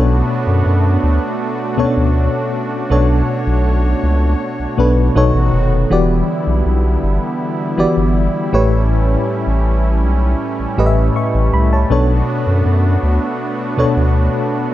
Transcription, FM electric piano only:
0.00 1.11 B2 medium
0.00 1.11 B3 medium
0.00 1.12 D4 medium
0.00 1.12 A4 medium
0.00 1.12 C#5 medium
1.77 2.68 B2 medium
1.77 2.69 B3 medium
1.77 1.85 C#4 medium
1.77 2.69 A4 medium
1.77 2.70 C#5 medium
1.85 2.72 D4 medium
2.90 4.11 B2 medium
2.90 4.11 B3 medium
2.90 4.12 D4 medium
2.90 4.12 A4 medium
2.90 4.12 C#5 medium
4.78 5.14 B2 medium
4.78 5.15 B3 medium
4.78 5.16 D4 medium
4.78 5.16 A4 medium
4.78 5.16 B4 medium
5.15 5.76 B2 loud
5.15 5.76 B3 medium
5.15 5.76 D#4 medium
5.15 5.77 A4 medium
5.15 5.77 C#5 loud
5.90 7.11 E3 medium
5.90 7.12 B3 medium
5.90 7.12 F#4 medium
5.90 7.12 G4 medium
5.90 7.13 D5 medium
7.78 8.53 E3 medium
7.78 8.53 B3 medium
7.78 8.53 F#4 medium
7.78 8.52 G4 medium
7.78 8.54 D5 medium
8.52 9.74 A2 medium
8.52 9.74 A3 medium
8.52 9.74 G4 medium
8.52 9.75 B4 medium
8.52 9.75 C#5 loud
10.77 11.68 A2 medium
10.77 11.69 A3 medium
10.77 11.69 G4 medium
10.77 11.69 B4 medium
10.77 10.85 D#5 medium
10.86 11.16 E5 medium
11.16 11.52 E5 medium
11.16 11.51 C#6 medium
11.54 11.71 B5 medium
11.73 11.91 C#5 medium
11.73 12.08 A5 medium
11.90 13.11 B2 medium
11.90 13.11 B3 medium
11.90 13.12 D4 medium
11.90 13.12 A4 medium
11.90 13.12 C#5 medium
13.77 14.68 B2 medium
13.77 14.69 B3 medium
13.77 14.69 D4 medium
13.77 14.69 A4 medium
13.77 14.70 C#5 medium

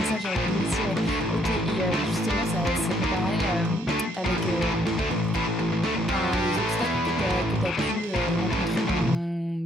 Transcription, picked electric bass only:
0.00 0.10 D2 loud
0.11 muted picked electric bass stroke soft
0.36 0.46 A#1 medium
0.47 0.59 A1 medium
0.60 0.71 A1 medium
0.72 0.83 A1 loud
0.84 0.95 A1 medium
0.95 1.07 A1 medium
1.09 1.20 D2 loud
1.21 1.43 A1 medium
1.45 1.57 A1 loud
1.58 1.68 A1 medium
1.69 1.80 A1 medium
1.81 1.93 A1 medium
1.94 2.05 D2 loud
2.06 2.17 A1 medium
2.18 2.29 A1 medium
2.30 2.42 G2 medium
2.42 2.65 A1 medium
2.67 2.78 F2 loud
2.79 2.90 A1 medium
2.91 3.02 A1 medium
3.04 3.14 D#2 loud
3.15 3.25 A1 medium
3.26 3.38 A1 medium
3.40 3.50 A1 medium
3.50 3.74 A1 medium
3.87 3.99 D2 loud
3.99 muted picked electric bass stroke soft
4.26 4.36 A#1 medium
4.36 4.48 A1 medium
4.50 4.61 A1 medium
4.62 4.73 A1 loud
4.74 4.85 A1 medium
4.87 4.98 A1 medium
4.99 5.10 D2 loud
5.11 5.34 A1 medium
5.35 5.47 A1 loud
5.47 5.59 A1 medium
5.60 5.71 A1 medium
5.72 5.83 A1 medium
5.85 5.96 D2 loud
5.96 6.08 A1 medium
6.09 6.32 F2 medium
6.33 6.56 G2 loud
6.57 6.80 A1 loud
6.82 7.16 E2 loud
7.18 7.29 A1 loud
7.31 7.41 A1 medium
7.42 7.65 A1 medium
7.78 7.90 D2 loud
7.90 muted picked electric bass stroke soft
8.16 8.27 A#1 medium
8.27 8.38 A1 medium
8.38 8.51 A1 medium
8.53 8.63 A1 loud
8.64 8.75 A1 medium
8.75 8.87 A1 medium
8.89 9.00 D2 loud
9.01 9.15 A1 medium

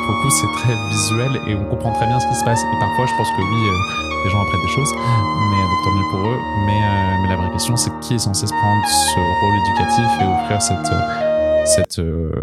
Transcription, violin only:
0.00 0.58 C#6 medium
0.57 1.50 D#6 medium
1.87 2.44 G#5 medium
2.43 3.43 A#5 medium
3.42 3.66 C#6 medium
3.65 3.80 D6 medium
3.80 4.12 D#6 medium
4.11 4.98 C#6 medium
4.97 6.26 C6 medium
6.25 7.92 A#5 medium
8.53 8.85 A#5 medium
8.83 9.09 G#5 medium
9.08 9.78 A#5 loud
9.76 10.21 G#5 loud
10.19 10.33 F#5 medium
10.33 10.41 F#5 medium
10.40 10.83 F5 medium
10.84 11.22 F5 medium
11.21 11.85 D#5 medium

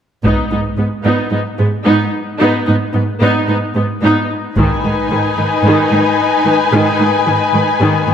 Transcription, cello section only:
0.24 0.32 G#2 soft
0.51 0.59 G#2 soft
0.78 0.86 G#2 soft
1.05 1.13 G#2 soft
1.32 1.40 G#2 soft
1.59 1.67 G#2 soft
1.86 1.94 G#2 soft
2.41 2.49 G#2 medium
2.68 2.76 G#2 soft
2.94 3.02 G#2 soft
3.22 3.30 G#2 medium
3.49 3.57 G#2 soft
3.76 3.84 G#2 soft
4.02 4.10 G#2 medium
4.57 4.65 G#2 soft
4.83 4.91 G#2 soft
5.11 5.19 G#2 soft
5.38 5.46 G#2 soft
5.64 5.72 G#2 soft
5.92 6.00 G#2 soft
6.45 6.53 G#2 soft
6.72 6.80 G#2 medium
6.99 7.07 G#2 soft
7.27 7.35 G#2 soft
7.54 7.62 G#2 soft
7.81 7.89 G#2 soft
8.08 8.14 G#2 soft

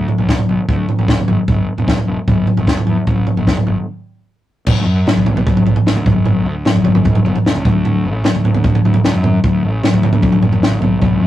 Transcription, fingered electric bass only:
0.19 0.36 B1 medium
0.49 0.57 B1 medium
0.68 0.85 D2 medium
0.99 1.16 A1 medium
1.29 1.37 G1 medium
1.48 1.65 G1 medium
1.77 1.94 E1 medium
2.07 2.16 E1 medium
2.28 2.44 G1 medium
2.57 2.74 G1 medium
2.88 2.96 E2 medium
3.07 3.24 A1 medium
3.37 3.54 G1 medium
3.68 3.76 G1 medium
4.67 4.86 B1 medium
4.86 5.03 F#2 medium
5.16 5.33 B1 medium
5.35 5.61 B1 medium
5.65 5.74 B1 medium
5.86 5.94 A1 medium
5.97 6.05 D2 medium
6.06 6.46 G1 medium
6.46 6.63 D2 medium
6.76 6.93 G1 medium
6.95 7.20 G1 medium
7.24 7.33 G1 medium
7.45 7.53 E1 medium
7.55 7.63 C#2 medium
7.66 8.07 D2 medium
8.06 8.22 A1 medium
8.35 8.51 D2 medium
8.55 8.79 D2 medium
8.85 8.93 D2 medium
9.04 9.12 C#2 medium
9.14 9.38 F#2 medium
9.44 9.64 D2 loud
9.63 9.80 A1 medium
9.93 10.09 D2 medium
10.13 10.38 D2 medium
10.43 10.60 F#1 medium
10.63 10.80 A1 medium
10.82 11.00 B1 medium
11.02 11.22 B1 medium
11.22 11.26 F#2 medium

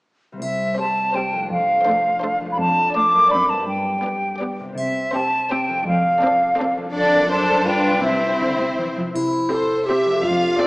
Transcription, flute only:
0.42 0.76 E5 soft
0.79 1.16 A5 medium
1.15 1.51 G5 medium
1.52 2.39 F5 medium
2.52 2.58 B5 soft
2.59 2.95 A5 medium
2.95 3.32 D6 medium
3.31 3.51 B5 medium
3.49 3.67 A5 soft
3.68 4.40 G5 soft
4.77 5.11 E5 soft
5.13 5.52 A5 medium
5.51 5.87 G5 medium
5.87 6.75 F5 medium
6.95 7.28 D5 medium
7.31 7.59 A5 medium
7.60 7.66 A5 soft
7.67 8.03 G5 medium
8.04 8.76 E5 soft

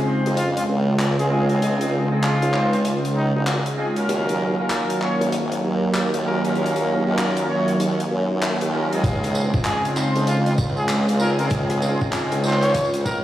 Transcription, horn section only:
0.07 0.35 C4 medium
0.07 0.35 D#4 medium
0.07 0.35 F4 medium
0.07 0.35 C5 medium
1.30 1.47 G#3 medium
1.30 1.47 C4 medium
1.30 1.47 D#4 medium
1.30 1.47 F4 medium
1.30 1.47 G#4 loud
1.49 2.07 G#3 loud
1.49 2.07 C4 loud
1.49 2.07 D#4 medium
1.49 2.07 F4 medium
1.49 2.07 G#4 loud
2.12 2.51 G#3 medium
2.12 2.51 C4 medium
2.12 2.51 D#4 medium
2.12 2.51 F4 medium
2.12 2.51 G#4 medium
2.54 2.82 C4 medium
2.54 2.82 D#4 medium
2.54 2.82 F4 medium
2.54 2.82 C5 loud
3.77 3.94 G#3 loud
3.77 3.94 C4 medium
3.77 3.94 D#4 medium
3.77 3.94 F4 medium
3.77 3.94 G#4 loud
3.97 4.54 A#3 loud
3.97 4.54 C#4 loud
3.97 4.54 F4 medium
3.97 4.54 F#4 medium
3.97 4.54 A#4 loud
4.59 4.99 A#3 medium
4.59 4.99 C#4 medium
4.59 4.98 F4 medium
4.59 4.98 F#4 medium
4.59 4.99 A#4 loud
5.01 5.30 C#4 medium
5.01 5.30 F4 medium
5.01 5.30 F#4 medium
5.01 5.30 C#5 loud
6.25 6.42 A#3 medium
6.25 6.42 C#4 medium
6.25 6.42 F4 medium
6.25 6.42 F#4 medium
6.25 6.42 A#4 loud
6.45 7.02 A#3 loud
6.45 7.02 C#4 loud
6.45 7.02 F4 medium
6.45 7.02 F#4 medium
6.45 7.02 A#4 loud
7.06 7.46 A#3 medium
7.06 7.46 C#4 medium
7.06 7.46 F4 medium
7.06 7.46 F#4 medium
7.06 7.46 A#4 loud
7.49 7.77 C#4 medium
7.49 7.77 F4 medium
7.49 7.77 F#4 medium
7.49 7.77 C#5 loud
8.73 8.89 A#3 medium
8.73 8.89 C#4 medium
8.73 8.89 F4 medium
8.73 8.89 F#4 medium
8.73 8.89 A#4 loud
8.92 9.49 G#3 loud
8.92 9.49 C4 loud
8.92 9.49 D#4 medium
8.92 9.49 F4 medium
8.92 9.49 G#4 loud
9.54 9.93 G#3 medium
9.54 9.94 C4 medium
9.54 9.94 D#4 medium
9.54 9.93 F4 medium
9.54 9.93 G#4 medium
9.96 10.24 C4 medium
9.96 10.24 D#4 medium
9.96 10.24 F4 medium
9.96 10.24 C5 loud
11.20 11.36 G#3 medium
11.20 11.37 C4 medium
11.20 11.37 D#4 medium
11.20 11.37 F4 medium
11.20 11.36 G#4 loud
11.40 11.97 G#3 loud
11.40 11.97 C4 loud
11.40 11.97 D#4 medium
11.40 11.97 F4 medium
11.40 11.97 G#4 loud
12.01 12.41 G#3 medium
12.01 12.41 C4 medium
12.01 12.41 D#4 medium
12.01 12.41 F4 medium
12.01 12.41 G#4 loud
12.44 12.72 C4 medium
12.44 12.72 D#4 medium
12.44 12.72 F4 medium
12.44 12.72 C5 loud

